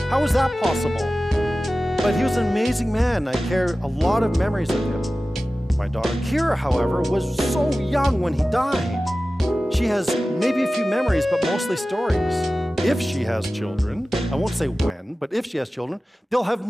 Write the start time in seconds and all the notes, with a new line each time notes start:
Already playing: F#1 G#3 B3 D#4 E4 F#4
0.00 B4
0.31 kick, shaker
0.52 A4, muted fretless electric bass stroke
0.64 F1, snare, closed hi-hat
0.98 G#4, shaker
1.31 E1 G#3 B3 D#4 E4 G#4, kick, closed hi-hat
1.64 F#4, closed hi-hat, shaker
1.98 F#1 G#3 B3 D#4 E4 F#4, snare, closed hi-hat
2.07 G#4
2.33 shaker
2.54 muted fretless electric bass stroke
2.65 G#1, closed hi-hat
3.00 kick, shaker
3.22 muted fretless electric bass stroke
3.33 A#1, snare, closed hi-hat
3.68 shaker
4.01 A1 A3 B3 C#4 E4 G#4, kick, closed hi-hat
4.34 kick, closed hi-hat, shaker
4.68 G#1 A3 B3 C#4 E4 G#4, snare, closed hi-hat
5.04 shaker
5.36 B1, closed hi-hat
5.70 C#2, kick, shaker
6.04 C2, snare, closed hi-hat
6.38 shaker
6.70 B1 F#3 B3 C#4 D#4 A4, kick, closed hi-hat
6.78 A#4
7.04 closed hi-hat, shaker
7.38 C#2 F#3 B3 C#4 D#4 G#4, snare, closed hi-hat
7.72 closed hi-hat, shaker
8.04 D#2, kick, closed hi-hat
8.39 D#5, kick, shaker
8.60 muted fretless electric bass stroke
8.72 F2 F5, snare, closed hi-hat
8.93 F#5
9.06 B5, shaker
9.40 F#3 B3 D#4 E4 G4, kick, closed hi-hat
9.48 G#4
9.73 kick, shaker
10.07 F#3 B3 D#4 E4 B4, snare, closed hi-hat
10.41 D#5, closed hi-hat, shaker
10.74 closed hi-hat
11.08 C#5, kick, shaker
11.42 B4, snare, closed hi-hat
11.78 G#4, shaker
12.09 E2 F#3 B3 D#4 E4 F#4 G#4, kick, closed hi-hat
12.44 closed hi-hat, shaker
12.77 F#2 F#3 B3 D#4 E4 B4, snare, closed hi-hat
13.12 shaker
13.44 G#2, closed hi-hat
13.79 kick, shaker
14.00 muted fretless electric bass stroke
14.12 A#1, snare, closed hi-hat
14.47 snare, shaker
14.79 A1 A3 B3 C#4 E4 G#4, kick, closed hi-hat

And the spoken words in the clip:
How was that possible? But he was an amazing man. I carry a lot of memories of him. My daughter Kira, however, was so young when he died. She has maybe a few memories, but mostly stories. If she has children, I won't say when, but if she has children, they'll have